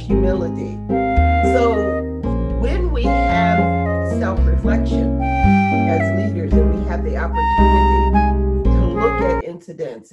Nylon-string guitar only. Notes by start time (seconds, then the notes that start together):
0.09 G#3 C4 G4 A#4
0.89 C4 G4 A#4
1.16 D#3
1.43 C4 G4 A#4
2.23 A#3 C#4 G#4 C5
3.03 C#4 G#4 C5
3.30 F3
3.57 C#4 G#4 C5
4.11 A#3 E4
4.38 C3
4.64 A#3 C#4 E4
4.91 A#3 C#4 E4
5.44 G3
5.71 A#3 C#4 E4
6.52 C3 G#3 D#4 G4
7.57 C3 G#3 D#4 G4
8.12 G#3 D#4 G4
8.65 A#3 C#4 G#4 C5
9.19 C#4 G#4 C5